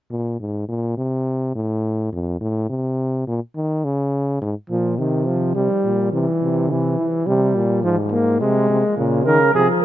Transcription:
0.10 bass trombone A#2
0.40 bass trombone G#2
0.68 bass trombone A#2
0.97 bass trombone C3
1.55 bass trombone A2
2.13 bass trombone F2
2.41 bass trombone A2
2.69 bass trombone C3
3.27 bass trombone A#2
3.56 bass trombone D#3
3.85 bass trombone C#3
4.42 bass trombone G#2
4.70 bass trombone A#2, trombone F3
4.98 bass trombone C3, trombone D#3
5.27 trombone F3
5.55 bass trombone C3, trombone G3
5.84 bass trombone A#2
6.12 bass trombone C3, trombone E3
6.42 bass trombone C3
6.70 trombone C3, bass trombone E3
6.98 trombone E3
7.27 bass trombone C3, trombone G3
7.55 bass trombone A#2
7.83 bass trombone G#2, trombone F3
8.12 trombone A#3
8.41 bass trombone C3, trombone G#3
8.70 bass trombone C3
8.98 bass trombone A#2, trombone C#3
9.26 bass trombone C#3, trombone D#3, flugelhorn A#4
9.55 bass trombone C3, trombone F3, flugelhorn G#4

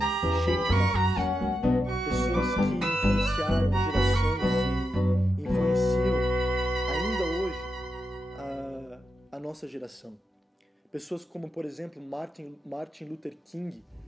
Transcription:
0.00 trumpet G4, violin A#5
0.22 upright bass E2, nylon-string guitar E3 C#4 E4 G4
0.47 nylon-string guitar E3 C#4 E4 G4, trumpet G4, violin B5
0.69 nylon-string guitar F#2 C#3 F#3 A#3 C#4 F#4, upright bass F#2, trumpet A#4, violin C#6
0.94 upright bass F#2, trumpet F#4, violin A#5
1.16 upright bass E2, nylon-string guitar F#3 A#3 C#4 F#4, trumpet C#4, violin F#5
1.40 upright bass C#2, nylon-string guitar F#3 A#3 C#4 F#4
1.63 upright bass B1, nylon-string guitar B2 F#3 B3 D4 F#4
1.86 trumpet F#4, violin C#6
2.10 upright bass A#1, nylon-string guitar F#3 B3 D4 F#4
2.34 nylon-string guitar F#3 B3 D4 F#4, trumpet B4, violin D6
2.56 upright bass G1, nylon-string guitar G2 D3 G3 B3 D4 G4
2.81 trumpet B4, violin E6
3.02 upright bass G1, nylon-string guitar G3 B3 D4 G4
3.26 trumpet D5, violin F#6
3.48 upright bass F#1, nylon-string guitar F#3 B3 D4 F#4
3.73 trumpet F#4, violin A#5
3.92 upright bass F#1, nylon-string guitar E3 C#4, trumpet F#4, violin B5
3.96 nylon-string guitar A#3 F#4
4.14 trumpet A#4, violin C#6
4.38 nylon-string guitar B2 F#3, trumpet F#4, violin B5
4.42 upright bass B1, nylon-string guitar B3 D4 F#4
4.94 upright bass F#2, nylon-string guitar F#3 B3 D4 F#4
5.45 upright bass B1, nylon-string guitar B2, trumpet F#4, violin B5
5.50 nylon-string guitar F#3 B3
5.57 nylon-string guitar D4 F#4

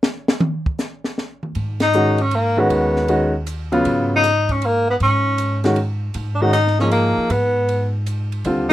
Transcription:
0.03 snare
0.28 snare
0.40 mid tom
0.66 kick
0.79 snare, hi-hat pedal
1.04 snare
1.18 snare
1.43 mid tom
1.55 upright bass G#2, ride
1.80 tenor saxophone D#4, snare, ride
1.93 grand piano D#3 G#3 C#4 F#4, hi-hat pedal
2.18 tenor saxophone C#4, ride
2.31 tenor saxophone A#3, ride
2.57 grand piano D#3 G#3 C#4 F#4, tenor saxophone B3
2.70 upright bass D#2, ride
2.96 snare
3.08 grand piano D#3 G#3 C#4 F#4, ride
3.47 hi-hat pedal, ride
3.72 grand piano C#3 F#3 B3 F4, ride
3.85 upright bass G#2, ride
4.16 tenor saxophone D#4
4.24 snare, hi-hat pedal, ride
4.49 tenor saxophone C#4, kick, ride
4.62 tenor saxophone A#3, ride
4.90 tenor saxophone B3
5.00 upright bass G#2, tenor saxophone C#4, ride
5.38 hi-hat pedal, ride
5.64 grand piano D#3 G#3 C#4 F#4, snare, ride
5.76 ride
6.14 upright bass G#2, ride
6.35 tenor saxophone D4
6.41 grand piano D#3 G#3 C#4 F#4, tenor saxophone D#4
6.53 tenor saxophone D#4, hi-hat pedal, ride
6.67 snare
6.79 grand piano F3 A#3 D#4 G#4, tenor saxophone C#4, snare
6.91 tenor saxophone A#3, ride
7.18 muted upright bass stroke
7.30 upright bass G#2, tenor saxophone B3, ride
7.69 ride
8.06 hi-hat pedal, ride
8.32 ride
8.45 upright bass D#2, grand piano D3 G3 C4 F4, ride

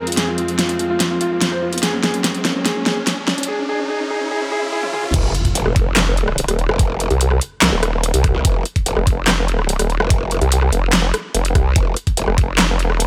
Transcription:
Already playing: string section F2 F3 G#3 C4, riser
0.07 grand piano F4, closed hi-hat
0.12 closed hi-hat
0.17 grand piano G#4, snare, closed hi-hat
0.28 grand piano F4
0.38 grand piano F4, closed hi-hat
0.48 closed hi-hat
0.59 grand piano F4, snare, closed hi-hat
0.69 grand piano F4, closed hi-hat
0.79 grand piano F4, closed hi-hat
0.90 grand piano F4
1.00 grand piano F4, snare, closed hi-hat
1.10 grand piano F4
1.21 grand piano F4, closed hi-hat
1.31 grand piano F4
1.41 grand piano F4, snare, closed hi-hat
1.52 grand piano C5
1.62 grand piano F4
1.73 grand piano F4, closed hi-hat
1.78 closed hi-hat
1.83 string section F#2 F#3 G#3 A#3, grand piano G#4, snare, closed hi-hat
1.93 grand piano C#4
2.04 grand piano G#4, snare, closed hi-hat
2.14 grand piano C#4, closed hi-hat
2.24 grand piano C#4, snare, closed hi-hat
2.35 closed hi-hat
2.45 grand piano C#4, snare, closed hi-hat
2.55 grand piano C#4
2.66 grand piano G#4, snare, closed hi-hat
2.76 grand piano C#4
2.86 grand piano G#4, snare, closed hi-hat
2.97 grand piano C#4
3.07 grand piano C#4, snare, closed hi-hat
3.28 grand piano C#4, snare
3.38 grand piano C#4, closed hi-hat
3.43 closed hi-hat
3.48 grand piano G#4
3.59 grand piano C#4
3.69 grand piano G#4
3.79 grand piano C#4
3.90 grand piano G#4
4.00 grand piano C#4
4.10 grand piano G#4
4.21 grand piano C#4
4.31 grand piano G#4
4.41 grand piano C#4
4.52 grand piano G#4
4.62 grand piano C#4
4.72 grand piano G#4
4.83 grand piano C#4, high tom
4.93 grand piano G#4, mid tom
5.04 grand piano C#4, mid tom
5.14 wobble bass F1, kick, closed hi-hat, crash, impact
5.35 closed hi-hat
5.45 kick, closed hi-hat
5.55 wobble bass F1, closed hi-hat
5.66 wobble bass F1, cross-stick
5.76 kick, closed hi-hat
5.97 snare, clap, closed hi-hat
6.17 closed hi-hat
6.28 cross-stick
6.38 closed hi-hat
6.48 wobble bass D#1, cross-stick, closed hi-hat
6.59 closed hi-hat
6.69 wobble bass F1, cross-stick
6.79 kick, closed hi-hat
7.00 closed hi-hat
7.10 wobble bass C2, closed hi-hat
7.21 closed hi-hat
7.31 cross-stick
7.41 closed hi-hat
7.62 wobble bass C2, snare, clap, closed hi-hat
7.73 wobble bass D#1
7.83 cross-stick, closed hi-hat
8.03 closed hi-hat
8.14 wobble bass C2, closed hi-hat
8.24 kick, cross-stick, closed hi-hat
8.35 wobble bass C2
8.45 wobble bass F1, kick, closed hi-hat
8.65 closed hi-hat
8.76 kick, closed hi-hat
8.86 wobble bass F1, closed hi-hat
8.97 wobble bass F1, cross-stick
9.07 kick, closed hi-hat
9.28 snare, clap, closed hi-hat
9.48 closed hi-hat
9.59 cross-stick
9.69 closed hi-hat
9.79 wobble bass D#1, cross-stick, closed hi-hat
9.90 closed hi-hat
10.00 wobble bass F1, cross-stick
10.10 kick, closed hi-hat
10.31 closed hi-hat
10.41 wobble bass C2, closed hi-hat
10.52 closed hi-hat
10.62 cross-stick
10.72 wobble bass F1, closed hi-hat
10.93 snare, clap, closed hi-hat
11.14 cross-stick, closed hi-hat
11.35 wobble bass F1, closed hi-hat
11.45 closed hi-hat
11.55 wobble bass C2, kick, cross-stick, closed hi-hat
11.76 wobble bass F1, kick, closed hi-hat
11.96 closed hi-hat
12.07 kick, closed hi-hat
12.17 wobble bass F1, closed hi-hat
12.28 wobble bass F1, cross-stick
12.38 kick, closed hi-hat
12.59 snare, clap, closed hi-hat
12.79 closed hi-hat
12.85 wobble bass E1
12.90 cross-stick
13.00 closed hi-hat

